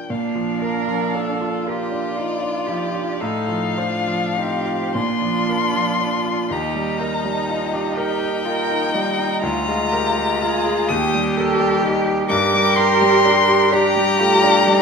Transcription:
Already playing: grand piano F3 D4 A#4, violin G5
0.09 grand piano A#2, cello D4, violin D4 F5
0.35 grand piano F3
0.61 cello A#4, grand piano A#4
0.88 grand piano F3
1.14 grand piano D4, cello A4
1.41 grand piano F4
1.66 violin F4 D5, cello G4, grand piano A#4
1.92 grand piano D4
2.16 grand piano D#4, cello F4
2.43 grand piano D4
2.66 grand piano F3, cello G4
2.95 grand piano D4
3.19 grand piano A2, violin D#4 F5, cello A4
3.48 grand piano F3
3.77 violin D4, cello F4, grand piano C5
4.07 grand piano F3
4.35 violin C4, grand piano D#4, cello G4
4.66 grand piano F4
4.94 grand piano A#2, violin D4 C6, cello F4
5.22 grand piano F3
5.49 grand piano A#4
5.75 grand piano F3
6.00 grand piano D4
6.25 grand piano F4
6.50 grand piano D#2, violin D#4 A#5, cello G4
6.75 grand piano G3
7.01 cello D#4, grand piano A#4
7.25 grand piano G3
7.49 grand piano D#4, cello F4
7.73 grand piano G4
7.97 cello G4, grand piano A#4, violin G5
8.22 grand piano D#4
8.45 grand piano F4, cello A#4
8.70 grand piano D#4
8.94 grand piano G3, cello D#4
9.19 grand piano D#4
9.42 grand piano D2, cello F4, violin F4 A#5
9.68 grand piano G#3
9.91 cello G4, grand piano A#4
10.18 grand piano G#3
10.41 grand piano F4, cello G#4
10.66 grand piano G#4
10.89 grand piano D#2, violin G4 D#6, cello G4
11.14 grand piano G3
11.36 cello A4, grand piano A#4
11.60 grand piano G3
11.82 grand piano D#4, cello G4
12.06 grand piano G4
12.27 grand piano G2, violin G4 D6, cello A#4
12.54 grand piano G3
12.77 grand piano G4, violin C6
13.02 grand piano G3
13.25 grand piano D4
13.49 grand piano G4
13.71 grand piano D4, cello G4, violin G4 A#5
13.96 grand piano G3
14.20 grand piano A3, cello F4
14.44 grand piano D4
14.67 grand piano G3, cello D#4

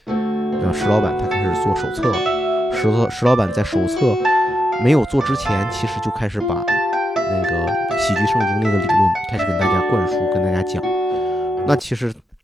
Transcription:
0.07 steel-string acoustic guitar D2 D3 A3 C4 F#4
0.52 steel-string acoustic guitar C4
0.80 steel-string acoustic guitar D2 F#4, mandolin B4
1.25 steel-string acoustic guitar C4
1.31 mandolin A4
1.51 steel-string acoustic guitar D2
1.78 mandolin B4
1.97 steel-string acoustic guitar E4
2.03 mandolin D5
2.13 steel-string acoustic guitar F#4
2.25 steel-string acoustic guitar D2, mandolin E5
2.73 steel-string acoustic guitar C4, mandolin F#5
2.99 steel-string acoustic guitar D2
3.26 mandolin D5
3.48 steel-string acoustic guitar C4
3.72 steel-string acoustic guitar D2 E4
3.96 steel-string acoustic guitar F#4
4.20 steel-string acoustic guitar C4
4.25 mandolin A5
4.47 steel-string acoustic guitar D2
4.72 mandolin F5
5.21 steel-string acoustic guitar E2, mandolin D5
5.45 mandolin F4 A4
5.67 steel-string acoustic guitar F#2
5.94 steel-string acoustic guitar G2
6.40 steel-string acoustic guitar F4
6.68 steel-string acoustic guitar G2 G4, mandolin A5
6.93 mandolin G5
7.16 steel-string acoustic guitar F4, mandolin E5
7.42 steel-string acoustic guitar G2, mandolin A5
7.67 mandolin G5
7.89 steel-string acoustic guitar G4, mandolin E5
8.16 steel-string acoustic guitar G2, mandolin A5
8.40 mandolin G5
8.62 steel-string acoustic guitar F4, mandolin E5
8.89 steel-string acoustic guitar D2, mandolin A5
9.15 mandolin F#5
9.37 steel-string acoustic guitar D4, mandolin E5
9.61 steel-string acoustic guitar D2 F#4, mandolin A4 D5
10.11 steel-string acoustic guitar D4
10.36 steel-string acoustic guitar D2
10.83 steel-string acoustic guitar F#4
11.11 steel-string acoustic guitar E2
11.57 steel-string acoustic guitar F#2

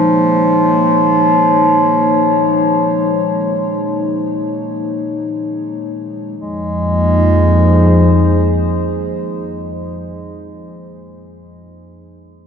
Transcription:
Already playing: bass clarinet F3, synth drone G#3, analog synth pad A#3 D#4 G#4 C#5
6.38 synth drone F2 F3, analog synth pad F3, bass clarinet G#3
6.54 analog synth pad A#3
6.73 analog synth pad D#4
6.90 analog synth pad G#4
7.09 analog synth pad C5

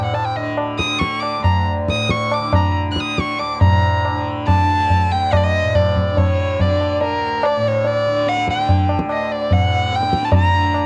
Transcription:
Already playing: tanpura D2 A2 D3
0.04 violin F#5
0.13 violin A5, tabla tin
0.24 violin G5
0.36 tanpura D3, violin D#5
0.57 tabla na
0.79 violin D#6, tabla ke
0.86 tanpura D3
0.99 violin C#6, tabla ke
1.20 violin D6, tabla na
1.39 tanpura D2
1.44 violin A#5, tabla na, tabla ge
1.89 tanpura A2, violin D#6, tabla ke
2.09 violin C#6, tabla ke
2.32 violin D6, tabla na
2.40 tanpura D3
2.53 violin A#5, tabla na, tabla ge
2.89 tanpura D3, violin F#6
2.96 violin D#6, tabla ke
3.18 violin C#6, tabla ke
3.38 tanpura D2, violin D6, tabla na
3.61 tanpura A2, violin A#5, tabla tin, tabla ge
4.05 tabla na
4.12 tanpura D3
4.47 violin A5, tabla na, tabla ge
4.62 tanpura D3
4.90 tabla tin, tabla ge
5.11 tanpura D2, violin G5
5.32 violin D#5, tabla na, tabla ge
5.37 violin D5
5.43 violin D#5
5.62 tanpura A2
5.75 violin D5, tabla na, tabla ge
5.96 tabla ge
6.12 tanpura D3
6.17 violin C#5, tabla tin, tabla ge
6.60 tanpura D3, violin D5, tabla tin, tabla ge
6.81 tabla na
7.01 violin A#4, tabla tin
7.10 tanpura D2
7.43 violin D5, tabla na
7.57 tanpura A2
7.67 violin C#5
7.84 violin D5, tabla tin
8.06 tanpura D3
8.26 violin F#5, tabla te
8.37 tabla te
8.47 violin G5, tabla ke
8.56 tanpura D3, tabla te
8.68 tabla tin, tabla ge
8.89 tabla na
8.99 tabla ke
9.04 tanpura D2
9.09 violin D#5, tabla na
9.32 violin D5
9.51 tanpura A2, violin F#5, tabla tin, tabla ge
9.93 violin G5, tabla te
10.00 tanpura D3, tabla te
10.13 tabla ke
10.23 violin A5, tabla te
10.32 violin A#5, tabla tin, tabla ge
10.48 tanpura D3
10.74 tabla na

